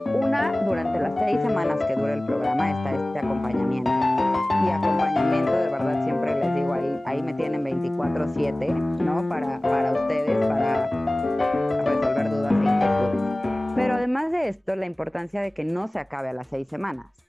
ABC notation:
X:1
M:2/4
L:1/16
Q:1/4=94
K:F
V:1 name="Upright piano"
^c e f e2 f2 _g- | _g e d e4 g | g6 z2 | b a b c' a b a g |
f d e3 f2 e | f8- | f6 z2 | z4 [Acf]2 d2 |
[GA^c] e f e2 f2 [=cd_g]- | [cd_g] e d e4 g | [Bdg]6 z2 |]
V:2 name="Upright piano"
A,,2 [G,^CA]2 E,,2 [G,CA]2 | D,2 [A,Dc]2 A,,2 [A,Dc]2 | G,,2 [G,DB]2 D,,2 [G,DB]2 | C,2 [G,Ec]2 G,,2 [G,Ec]2 |
C,2 [A,Fc]2 C,2 [B,Gc]2 | F,2 [A,Fc]2 C,2 [A,Fc]2 | F,2 [E,,E,]2 [D,,D,]2 [E,,E,]2 | F,2 [A,CA]2 C,2 [A,CA]2 |
A,,2 [A,^CG]2 E,,2 [A,CG]2 | D,2 [A,CD]2 A,,2 [_A,,,_A,,]2 | G,,2 [G,B,D]2 D,,2 [G,B,D]2 |]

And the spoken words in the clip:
Una, durante las seis semanas que dura el programa está este acompañamiento. Y acompañamiento, de verdad, siempre les digo, ahí, ahí me tienen 24/7, ¿no? Para, para ustedes, para resolver dudas e inquietudes. Pero además de esto, la importancia de que no se acabe a las seis semanas,